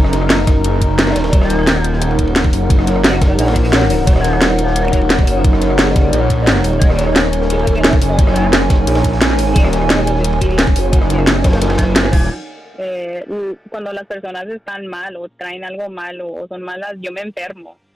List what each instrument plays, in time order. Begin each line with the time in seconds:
Already playing: detuned saw bass F#1, analog synth pad D#4 A#4 D#5 A#5
0.04 cross-stick, snare
0.13 snare, closed hi-hat, ride
0.22 cross-stick
0.30 snare, closed hi-hat, ride
0.39 cross-stick, snare
0.47 kick, cross-stick, snare, closed hi-hat, ride
0.64 detuned saw bass F#1, closed hi-hat, ride
0.82 kick, closed hi-hat, ride
0.98 snare, closed hi-hat, ride
1.07 snare, ride
1.16 detuned saw bass D#1, snare, closed hi-hat, ride
1.24 snare, ride
1.33 detuned saw bass D#1, analog synth pad C#5 F#5, kick, closed hi-hat, ride
1.42 cross-stick, snare
1.50 snare, closed hi-hat, ride
1.59 cross-stick
1.67 snare, closed hi-hat, ride
1.76 cross-stick
1.84 closed hi-hat, ride
1.93 snare
2.02 closed hi-hat, ride
2.11 ride
2.19 detuned saw bass D#1, kick, closed hi-hat, ride
2.27 ride
2.36 snare, closed hi-hat, ride
2.44 kick
2.53 detuned saw bass F#1, open hi-hat, ride
2.70 kick, closed hi-hat, ride
2.79 cross-stick, snare
2.87 snare, closed hi-hat, ride
2.96 cross-stick
3.04 snare, closed hi-hat, ride
3.13 cross-stick, snare
3.22 kick, snare, closed hi-hat, ride
3.39 detuned saw bass A#1, closed hi-hat, open hi-hat
3.47 snare, ride
3.56 kick, closed hi-hat
3.65 open hi-hat
3.73 snare, closed hi-hat, ride
3.82 snare
3.90 open hi-hat
3.98 ride
4.07 detuned saw bass D#1, kick, closed hi-hat, ride
4.16 cross-stick, snare
4.24 snare, closed hi-hat, ride
4.33 cross-stick
4.41 snare, closed hi-hat, ride
4.50 cross-stick
4.58 closed hi-hat, ride
4.67 snare
4.76 closed hi-hat, ride
4.85 ride
4.93 detuned saw bass D#1, kick, closed hi-hat, ride
5.01 ride
5.10 snare, closed hi-hat, ride
5.19 kick
5.27 detuned saw bass F#1, open hi-hat, ride
5.44 kick, closed hi-hat, ride
5.53 cross-stick, snare
5.61 snare, closed hi-hat, ride
5.70 cross-stick
5.78 snare, closed hi-hat, ride
5.87 cross-stick, snare
5.96 kick, snare, closed hi-hat, ride
6.13 detuned saw bass A#1, closed hi-hat, ride
6.30 kick, closed hi-hat, ride
6.47 snare, closed hi-hat, ride
6.56 snare
6.64 detuned saw bass D#1, open hi-hat, ride
6.73 ride
6.81 detuned saw bass D#1, analog synth pad G#5, kick, closed hi-hat, ride
6.90 cross-stick, snare
6.99 snare, closed hi-hat, ride
7.07 cross-stick
7.16 snare, closed hi-hat, ride
7.24 cross-stick
7.33 closed hi-hat, ride
7.42 snare
7.50 closed hi-hat, ride
7.59 ride
7.67 detuned saw bass D#1, kick, closed hi-hat, ride
7.75 ride
7.84 snare, closed hi-hat, ride
7.93 kick
8.02 detuned saw bass F#1, open hi-hat, ride
8.18 kick, closed hi-hat, ride
8.27 cross-stick, snare
8.35 snare, closed hi-hat, ride
8.44 cross-stick
8.53 snare, closed hi-hat, ride
8.62 cross-stick, snare
8.70 kick, snare, closed hi-hat, ride
8.87 detuned saw bass A#1, closed hi-hat, open hi-hat
8.95 snare, ride
9.04 kick, closed hi-hat
9.13 open hi-hat
9.21 snare, closed hi-hat, ride
9.30 snare
9.35 detuned saw bass A1, open hi-hat
9.47 ride
9.56 detuned saw bass D#1, kick, closed hi-hat, ride
9.64 cross-stick, snare
9.73 snare, closed hi-hat, ride
9.82 cross-stick
9.89 snare, closed hi-hat, ride
9.99 cross-stick
10.07 closed hi-hat, ride
10.16 snare
10.24 closed hi-hat, ride
10.33 ride
10.41 detuned saw bass D#1, kick, closed hi-hat, ride
10.50 ride
10.58 snare, closed hi-hat, ride
10.67 kick
10.76 detuned saw bass F#1, open hi-hat, ride
10.93 kick, closed hi-hat, ride
11.01 cross-stick, snare
11.10 snare, closed hi-hat, ride
11.19 cross-stick
11.26 snare, closed hi-hat, ride
11.36 cross-stick
11.44 kick, cross-stick, snare, closed hi-hat, ride
11.53 snare, ride
11.61 detuned saw bass F#1, snare, closed hi-hat, ride
11.70 snare, ride
11.78 kick, snare, closed hi-hat, ride
11.96 snare, closed hi-hat, ride
12.04 snare
12.13 detuned saw bass D#1, kick, crash